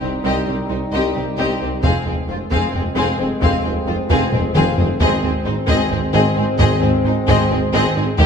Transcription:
Already playing: french horn section G3 D#4, sub drop
0.01 tuba C2, cello section C2, double bass section C2, viola section C4, violin section C4 G4
0.23 tuba C2, cello section C2, double bass section C2, viola section C4, violin section G4 D#5
0.46 tuba C2, cello section C2, double bass section C2, viola section C4, violin section C4 G4
0.69 cello section C2, tuba C2, double bass section C2, viola section C4, violin section D#4 C5
0.92 cello section C2, tuba C2, double bass section C2, viola section C4, violin section G4 D#5
1.15 cello section C2, tuba C2, double bass section C2, viola section C4, violin section C4 G4
1.37 cello section C2, tuba C2, double bass section C2, viola section C4, violin section G4 D#5
1.60 tuba C2, cello section C2, double bass section C2, viola section C4, violin section C4 G4
1.82 tuba F1, double bass section F1, cello section F2, french horn section G#3 C4, viola section C4, violin section G#4 F5, taiko
2.05 tuba F1, double bass section F1, cello section F2, viola section C4, violin section C4 G#4
2.28 tuba F1, double bass section F1, cello section F2, viola section C4, violin section F4 C5
2.51 tuba F1, double bass section F1, cello section F2, viola section C4, violin section G#4 F5, taiko
2.73 tuba F1, double bass section F1, cello section F2, viola section C4, violin section C4 G#4
2.95 tuba F1, double bass section F1, cello section F2, viola section C4, violin section G#4 F5
3.18 tuba F1, double bass section F1, cello section F2, viola section C4, violin section C4 G#4
3.41 tuba F1, double bass section F1, cello section F2, viola section C4, violin section G#4 F5, taiko
3.63 tuba F1, double bass section F1, cello section F2, viola section C4, violin section C4 G#4
3.87 tuba F1, double bass section F1, cello section F2, viola section C4, violin section F4 C5
4.09 tuba F1, double bass section F1, cello section F2, viola section C4, violin section G#4 F5, taiko
4.32 tuba F1, double bass section F1, cello section F2, viola section C4, violin section C4 G#4, taiko low-mid
4.55 double bass section F1, tuba F1, cello section F2, viola section C4, violin section G#4 F5, taiko mid
4.78 double bass section F1, tuba F1, cello section F2, violin section C4 G#4, viola section C4, taiko low
5.00 double bass section G#1, tuba G#1, cello section G#2, french horn section G#3 C4, viola section C4, violin section G#4 D#5, taiko
5.22 double bass section G#1, tuba G#1, cello section G#2, violin section C4 G#4, viola section C4
5.45 double bass section G#1, tuba G#1, cello section G#2, viola section C4, violin section D#4 C5
5.67 double bass section G#1, tuba G#1, cello section G#2, viola section C4, violin section G#4 D#5, taiko
5.90 double bass section G#1, tuba G#1, cello section G#2, viola section C4, violin section C4 G#4
6.13 tuba G#1, double bass section G#1, cello section G#2, viola section C4, violin section G#4 D#5
6.36 tuba G#1, double bass section G#1, cello section G#2, viola section C4, violin section C4 G#4
6.59 tuba G#1, double bass section G#1, cello section G#2, viola section C4, violin section G#4 D#5, taiko
6.80 tuba G#1, double bass section G#1, cello section G#2, viola section C4, violin section C4 G#4
7.04 tuba G#1, double bass section G#1, cello section G#2, viola section C4, violin section D#4 C5
7.27 tuba G#1, double bass section G#1, cello section G#2, viola section C4, violin section G#4 D#5, taiko
7.50 double bass section G#1, tuba G#1, cello section G#2, violin section C4 G#4, viola section C4
7.72 tuba G#1, double bass section G#1, cello section G#2, viola section C4, violin section G#4 D#5
7.95 tuba G#1, double bass section G#1, cello section G#2, violin section C4 G#4, viola section C4
8.18 tuba D#2, double bass section D#2, cello section D#2, french horn section G3 A#3, viola section A#3, violin section G4 D#5, taiko

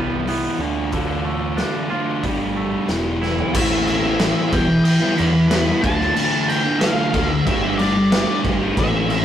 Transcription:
Already playing: picked electric bass C2, clean electric guitar E2 G3, distorted electric guitar E3 G3 B3 E4
0.27 distorted electric guitar E3 G3 B3 E4, open hi-hat
0.59 picked electric bass D2, distorted electric guitar D3 A3 D4 F4
0.92 distorted electric guitar D3 A3 D4 F4, kick, open hi-hat
1.24 clean electric guitar A3
1.58 distorted electric guitar D3 A3 D4 F4, snare, open hi-hat
1.92 distorted electric guitar D3 A3 D4 F4
2.23 picked electric bass G1, distorted electric guitar G3 A3 D4 G4, kick, open hi-hat
2.56 clean electric guitar A3
2.88 picked electric bass E1, clean electric guitar E2, distorted electric guitar E3 B3 E4 G4, snare, open hi-hat
3.22 distorted electric guitar E3 B3 E4 G4, snare
3.38 floor tom
3.54 picked electric bass A1, distorted electric guitar A2 E3 A3 C4 E4, lead electric guitar E5, kick, crash
3.87 lead electric guitar E5, crash
4.03 distorted electric guitar A3 C4 E4
4.19 distorted electric guitar A2 E3 A3 C4 E4, snare, crash
4.52 picked electric bass E1, distorted electric guitar E3 G3 B3 E4, lead electric guitar G5, kick, crash
4.68 muted distorted electric guitar stroke
4.85 lead electric guitar G5, crash
5.00 distorted electric guitar G3 B3 E4
5.16 picked electric bass E2, distorted electric guitar E3 G3 B3 E4, lead electric guitar B5, crash
5.33 muted distorted electric guitar stroke
5.48 distorted electric guitar E3 G3 B3 E4, snare, crash
5.66 distorted electric guitar G3 B3 E4
5.82 picked electric bass D2, distorted electric guitar D3 A3 D4 F4, lead electric guitar A5, kick, crash
5.99 distorted electric guitar A3 D4 F4, snare
6.15 distorted electric guitar D3 A3 D4 F4, crash
6.48 lead electric guitar G5, crash
6.64 distorted electric guitar A3 D4 F4
6.80 distorted electric guitar D3 A3 D4 F4, lead electric guitar F5, snare, crash
7.13 picked electric bass D2, distorted electric guitar D3 A3 D4 F4, kick, crash
7.28 lead electric guitar E5, muted distorted electric guitar stroke
7.46 picked electric bass G1, distorted electric guitar G3 A3 D4 G4, lead electric guitar E5, kick, crash
7.63 distorted electric guitar A3 D4 G4
7.78 distorted electric guitar G3 A3 D4, lead electric guitar D5, crash
7.82 distorted electric guitar G4
7.97 muted distorted electric guitar stroke
8.12 distorted electric guitar G3 A3 D4 G4, snare, crash
8.28 distorted electric guitar A3 D4 G4
8.44 picked electric bass G1, kick, crash
8.61 distorted electric guitar A3 D4 G4
8.77 picked electric bass A1, distorted electric guitar A2 E3 A3 C4 E4, lead electric guitar E5, kick, crash
9.10 lead electric guitar E5, crash

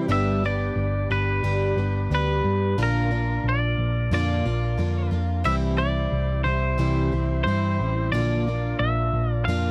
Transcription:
0.08 picked electric bass G1, twelve-string acoustic guitar G2 D3 G3 B3 D4 G4, tonewheel organ D4 G4 B4, clean electric guitar E5
0.44 twelve-string acoustic guitar G3 B3 D4 G4, clean electric guitar D5
0.76 picked electric bass G1
1.10 picked electric bass G1, twelve-string acoustic guitar G3 B3 D4 G4, clean electric guitar B4
1.43 picked electric bass G1, twelve-string acoustic guitar G2 D3 G3 B3 D4 G4
1.77 picked electric bass G1, twelve-string acoustic guitar G3 B3 D4 G4
2.10 picked electric bass D2, twelve-string acoustic guitar G3 B3 D4 G4
2.15 clean electric guitar B4
2.44 picked electric bass G2
2.76 picked electric bass A#1, twelve-string acoustic guitar A#2 D3 A#3 D4 F4, tonewheel organ D4 F4 A#4
2.83 clean electric guitar A#4
3.11 twelve-string acoustic guitar A#3 D4 F4
3.44 picked electric bass A#1
3.49 clean electric guitar D5
3.78 picked electric bass A#1
4.11 picked electric bass F2, twelve-string acoustic guitar A#2 D3 A#3 D4 F4, clean electric guitar D5
4.45 picked electric bass A#1, twelve-string acoustic guitar A#3 D4 F4
4.77 picked electric bass F2, twelve-string acoustic guitar D3 A#3 D4 F4
5.11 picked electric bass F2, twelve-string acoustic guitar A#3 D4 F4
5.44 picked electric bass C2, twelve-string acoustic guitar C3 E3 G3 C4 E4, tonewheel organ E4 G4 C5, clean electric guitar E5
5.77 twelve-string acoustic guitar G3 C4 E4, clean electric guitar D5
6.12 picked electric bass C2
6.44 picked electric bass C2, twelve-string acoustic guitar G3 C4 E4, clean electric guitar C5
6.78 picked electric bass C2, twelve-string acoustic guitar C3 E3 G3 C4 E4
7.12 picked electric bass C2, twelve-string acoustic guitar G3 C4 E4
7.44 picked electric bass G2, twelve-string acoustic guitar E3 G3, clean electric guitar C5
7.48 twelve-string acoustic guitar C4 E4
7.79 picked electric bass A1
8.12 picked electric bass A#1, twelve-string acoustic guitar A#2 D3 A#3 D4 F4, tonewheel organ D4 F4 A#4, clean electric guitar D5
8.47 twelve-string acoustic guitar A#3 D4 F4
8.79 picked electric bass A#1, clean electric guitar E5
9.13 picked electric bass A#1
9.31 clean electric guitar D5
9.45 picked electric bass F2, twelve-string acoustic guitar A#2 D3 A#3 D4, clean electric guitar F5
9.50 twelve-string acoustic guitar F4

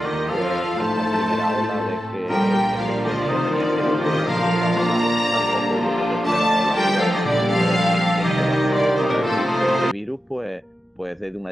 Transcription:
Already playing: clarinet F4
0.03 double bass section D#2, french horn section D#3, cello section D#3, viola section D#3, violin section D#4 D#5, oboe G4, flute section D#5
0.28 double bass section F2, cello section F3, viola section F3, french horn section F3, violin section F4 F5, oboe A4, flute section F5
0.78 double bass section A2, cello section A3, viola section A3, french horn section A3, clarinet D#4, violin section A4 A5, oboe C5, flute section A5
1.29 clarinet F4
1.78 clarinet C4
2.28 double bass section A#1, viola section D3 F3, french horn section F3 D4, cello section G3, violin section A#3 F4 G5, clarinet D4, oboe A#4, flute section G5
2.53 viola section G3
2.78 viola section F3, cello section F3, violin section D4 F5, clarinet F4, oboe A#4, flute section F5
3.03 cello section D#3, oboe G4, flute section D#5, violin section D#5
3.15 cello section D3, oboe F4, flute section D5, violin section D5
3.27 double bass section A1, cello section C3, viola section D#3 F3, violin section C4 D#4 C5, french horn section D#4, oboe D#4, flute section C5
3.52 cello section D3, oboe F4, flute section D5, violin section D5
3.77 viola section F3, violin section F4, clarinet G4
4.01 cello section D#3, oboe G4, flute section D#5, violin section D#5
4.27 double bass section A#1, timpani A#2, viola section D3 F3, cello section F3, french horn section D4, violin section D4 F4 F5, clarinet F4, oboe A#4, flute section F5
4.52 viola section D3
4.77 viola section F3, cello section A#3, violin section D4 A#5, oboe D5, flute section A#5
5.02 viola section D#3
5.27 viola section D3 G3, violin section A#3 D4
5.76 viola section D3 F3, violin section D4 F4, clarinet G4
6.25 double bass section D2, viola section D3 F3, french horn section F3 D4, cello section A3, violin section A3 D4 A5, clarinet F4, oboe D5, flute section A5
6.38 violin section D4
6.51 violin section A3
6.64 violin section D4
6.75 cello section G3, violin section A3 G5, clarinet A4, oboe A#4, flute section G5
6.88 violin section D4
7.00 cello section F3, violin section A3 F5, oboe A4, flute section F5
7.12 cello section D#3, violin section D4 D#5, oboe G4, flute section D#5
7.25 double bass section A#1, timpani A#2, cello section D3, viola section G3, violin section G3 G4 D5, french horn section G3 D4, clarinet G4, oboe G4, flute section D5
7.38 violin section A#3
7.49 cello section F3, violin section D4 F5, oboe A4, flute section F5
7.63 violin section A#3
7.75 violin section G3, clarinet D4
7.88 violin section A#3
8.00 violin section D4
8.13 violin section A#3
8.22 double bass section C2, viola section D#3, cello section D#3, french horn section G3 D#4, violin section G3 D#5, clarinet D#4, oboe G4, flute section D#5
8.37 violin section C4
8.50 violin section G3
8.61 violin section C4
8.71 cello section D3, violin section G3 D5, oboe F4, clarinet G4, flute section D5
8.86 violin section C4
8.96 cello section C3, violin section G3 C5, oboe D#4, flute section C5
9.09 cello section A#2, violin section C4 A#4, oboe D4, flute section A#4
9.21 double bass section A1, cello section A2, viola section F3 A3, french horn section F3 F4, violin section A3 F4 A4, oboe C4, clarinet F4, flute section A4
9.34 violin section C4
9.45 cello section C3, violin section A3 C5, oboe D#4, flute section C5
9.59 violin section C4
9.72 violin section A3, clarinet F4
9.84 violin section C4

